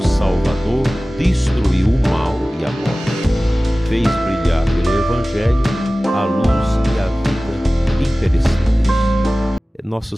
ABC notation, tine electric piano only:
X:1
M:4/4
L:1/8
Q:1/4=75
K:Am
V:1 name="Tine electric piano"
[DEGB]4- [DEGB] [DEGA] z2 | [CEAB]6- [CEAB] [CEAd] | [CEAc]6- [CEAc] [CEAd] |]